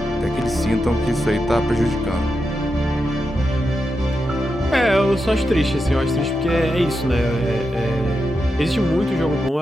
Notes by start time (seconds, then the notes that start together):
Already playing: D1 D2 D3 F3 A3 D4 F4 A4 D5 C6
0.23 D2 D3 F3 A4 D5
0.54 D2 F3 E4 A4 D5
0.85 D2 D3 F3 F4 A4 D5
1.17 D3 F3 A3 A4 D5
1.48 D2 D3 F3 A4 D5 A5
1.79 D3 F3 E4 A4 D5
2.10 D2 D3 F3 D4 A4 D5
2.41 D2 F3 D4 A4 D5
2.73 D2 D3 F3 A4 D5
3.04 D2 F3 A4 D5
3.34 C2 C3 G3 C4 D4 G4 C5 D5, taiko
3.66 C3 G3 C4 C5 D5
3.97 C2 C3 G3 D4 C5 D5
4.28 C3 G3 E4 C5 D5 E6
4.45 F4
4.60 C2 C3 G3 E4 C5 D5, taiko
4.90 C2 G3 D4 C5 D5
5.22 C2 C3 G3 C5 D5
5.54 C2 G3 D4 C5 D5
5.85 C2 C3 G3 E4 C5 D5, taiko
6.17 C3 G3 C4 C5 D5 F5
6.48 C2 C3 G3 F4 C5 D5 E5 E6
6.79 C3 G3 G4 C5 D5
6.96 A4
7.10 C2 C3 G3 G4 C5 D5, taiko
7.42 C2 G3 D4 C5 D5
7.73 C2 C3 G3 C5 D5 G5
8.04 C2 G3 F4 C5 D5
8.35 C2 C3 G3 D4 G4 C5 D5, taiko
8.66 C3 G3 C4 C5 D5
8.98 C2 C3 G3 C5 D5
9.28 C3 G3 D4 C5 D5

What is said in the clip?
Até que eles sintam que isso aí tá prejudicando. É, eu só acho triste, assim, eu acho triste porque é, é isso, né? É, é Existe muito jogo bom.